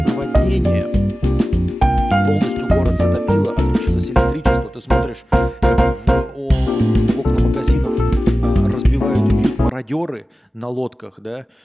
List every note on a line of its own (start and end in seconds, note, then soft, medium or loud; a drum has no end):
0.00 0.37 F5 medium
0.05 0.33 A#3 medium
0.05 0.35 C#4 medium
0.05 0.35 D#4 medium
0.05 0.35 F#4 medium
0.05 0.35 G#4 medium
0.05 snare loud
0.05 hi-hat pedal medium
0.05 ride medium
0.21 muted fingered electric bass stroke soft
0.21 ride medium
0.35 0.60 C2 medium
0.35 1.14 A#3 medium
0.35 1.14 C4 medium
0.35 1.14 D4 medium
0.35 1.14 F4 medium
0.35 1.14 G4 medium
0.35 0.41 D#5 medium
0.35 kick medium
0.35 hi-hat pedal medium
0.51 snare soft
0.51 ride medium
0.64 0.78 F2 medium
0.64 1.49 D5 medium
0.64 hi-hat pedal medium
0.64 ride medium
0.80 muted fingered electric bass stroke soft
0.80 ride medium
0.94 1.07 G2 medium
0.94 kick medium
0.94 hi-hat pedal medium
1.09 ride medium
1.22 1.36 C2 medium
1.22 1.75 A#3 medium
1.22 1.75 C4 medium
1.22 1.76 D4 medium
1.22 1.76 F4 medium
1.22 1.76 G4 medium
1.22 snare soft
1.22 hi-hat pedal medium
1.22 ride medium
1.39 snare medium
1.39 ride medium
1.53 1.66 F2 medium
1.53 kick medium
1.53 hi-hat pedal medium
1.68 muted fingered electric bass stroke soft
1.68 snare soft
1.68 ride medium
1.81 1.95 C2 medium
1.81 2.34 A#3 medium
1.81 2.34 C4 medium
1.81 2.34 D4 medium
1.81 2.34 F4 medium
1.81 2.34 A#4 medium
1.81 2.12 G5 loud
1.81 kick loud
1.81 hi-hat pedal medium
1.81 ride medium
1.97 kick medium
1.97 ride medium
2.11 2.36 G2 medium
2.11 2.72 F5 medium
2.11 hi-hat pedal medium
2.27 ride medium
2.40 2.93 A#3 medium
2.40 2.93 C4 medium
2.40 2.93 D4 medium
2.40 2.93 F4 medium
2.40 2.93 G4 medium
2.40 snare loud
2.40 hi-hat pedal medium
2.40 ride medium
2.56 muted fingered electric bass stroke soft
2.56 ride medium
2.70 2.95 F2 medium
2.70 3.00 D#5 medium
2.70 kick medium
2.70 hi-hat pedal medium
2.85 kick medium
2.85 snare soft
2.85 ride medium
2.99 3.13 F2 medium
2.99 3.51 A#3 medium
2.99 3.52 C4 medium
2.99 3.51 D4 medium
2.99 3.52 F4 medium
2.99 3.52 A4 medium
2.99 3.29 D5 medium
2.99 hi-hat pedal medium
2.99 ride medium
3.15 muted fingered electric bass stroke soft
3.15 ride medium
3.28 3.42 G2 medium
3.28 3.83 A#4 medium
3.28 snare soft
3.28 hi-hat pedal medium
3.45 ride medium
3.57 3.71 C2 medium
3.57 4.10 A#3 medium
3.57 4.10 C4 medium
3.57 4.10 D4 medium
3.57 4.10 F4 medium
3.57 4.10 A4 medium
3.57 snare soft
3.57 hi-hat pedal medium
3.57 ride medium
3.74 snare medium
3.74 ride soft
3.87 4.01 F2 medium
3.87 kick medium
3.87 hi-hat pedal medium
4.03 muted fingered electric bass stroke soft
4.03 ride medium
4.16 4.28 C2 medium
4.16 4.27 A#3 medium
4.16 4.27 C4 medium
4.16 4.26 F4 medium
4.16 4.26 A#4 medium
4.16 4.26 C5 medium
4.16 4.26 F5 medium
4.16 kick medium
4.16 snare medium
4.45 4.57 C2 medium
4.45 4.56 A#3 medium
4.45 4.55 C4 medium
4.45 4.56 F4 medium
4.45 4.56 A#4 medium
4.45 4.56 C5 medium
4.45 4.56 F5 medium
4.45 kick medium
4.45 snare medium
4.90 5.01 C2 medium
4.90 4.99 A#3 medium
4.90 4.99 C4 medium
4.90 4.99 F4 medium
4.90 4.99 A#4 medium
4.90 4.99 C5 medium
4.90 5.00 F5 medium
4.90 kick medium
4.90 snare medium
5.32 5.45 C2 medium
5.32 5.43 A#3 medium
5.32 5.43 C4 medium
5.32 5.43 F4 medium
5.32 5.43 A#4 medium
5.32 5.43 C5 medium
5.32 5.43 F5 medium
5.32 kick medium
5.32 snare medium
5.62 5.74 C2 medium
5.62 5.73 A#3 medium
5.62 5.73 C4 medium
5.62 5.73 F4 medium
5.62 5.73 A#4 medium
5.62 5.73 C5 medium
5.62 5.73 F5 medium
5.62 kick medium
5.62 snare medium
5.78 5.88 C2 medium
5.78 5.87 A#3 medium
5.78 5.87 C4 medium
5.78 5.87 F4 medium
5.78 5.87 A#4 medium
5.78 5.87 C5 medium
5.78 5.87 F5 medium
5.78 kick medium
5.78 snare medium
6.07 6.17 C2 medium
6.07 6.16 A#3 medium
6.07 6.16 C4 medium
6.07 6.16 F4 medium
6.07 6.17 A#4 medium
6.07 6.17 C5 medium
6.07 6.17 F5 medium
6.07 kick medium
6.07 snare medium
6.50 6.64 C2 medium
6.50 kick loud
6.50 crash medium
6.67 7.18 A#3 medium
6.67 7.18 C4 medium
6.67 7.18 D4 medium
6.67 7.18 F4 medium
6.67 7.18 G4 medium
6.79 7.05 A2 medium
6.79 snare soft
6.79 hi-hat pedal medium
6.79 ride medium
6.95 kick medium
6.95 snare soft
6.95 ride medium
7.08 snare loud
7.08 ride medium
7.25 7.37 C2 medium
7.25 7.76 A#3 medium
7.25 7.76 C4 medium
7.25 7.76 D4 medium
7.25 7.76 F4 medium
7.25 7.55 A4 medium
7.38 7.52 A#1 medium
7.38 kick medium
7.38 hi-hat pedal medium
7.38 ride medium
7.54 7.68 A4 medium
7.54 muted fingered electric bass stroke soft
7.54 snare soft
7.54 ride medium
7.68 7.81 C2 medium
7.68 7.84 A#4 medium
7.68 kick medium
7.68 ride medium
7.85 8.36 A#3 medium
7.85 8.35 C4 medium
7.85 8.35 D4 medium
7.85 8.36 F4 medium
7.85 7.98 G4 medium
7.85 7.98 A4 medium
7.97 8.11 A#1 medium
7.97 8.13 A4 medium
7.97 hi-hat pedal medium
7.97 ride medium
8.12 kick medium
8.12 snare soft
8.12 ride medium
8.17 8.42 G4 medium
8.26 8.52 A#1 medium
8.26 snare loud
8.26 ride medium
8.42 8.85 A#3 medium
8.42 8.85 C4 medium
8.42 8.85 D4 medium
8.42 8.85 F4 medium
8.42 8.85 G4 medium
8.42 snare soft
8.56 8.69 G2 medium
8.56 kick medium
8.56 hi-hat pedal medium
8.56 ride medium
8.72 muted fingered electric bass stroke soft
8.72 ride medium
8.85 8.98 B1 medium
8.85 kick loud
8.85 ride medium
9.00 9.52 A3 medium
9.00 9.52 B3 medium
9.00 9.52 C#4 medium
9.00 9.52 E4 medium
9.00 9.52 F#4 loud
9.15 9.39 G#2 medium
9.15 snare soft
9.15 hi-hat pedal medium
9.15 ride medium
9.30 kick medium
9.30 ride medium
9.43 snare loud
9.43 ride medium
9.59 9.69 B1 medium
9.59 9.69 A3 medium
9.59 9.69 B3 medium
9.59 9.69 C#4 medium
9.59 9.69 E4 medium
9.59 9.69 G#4 medium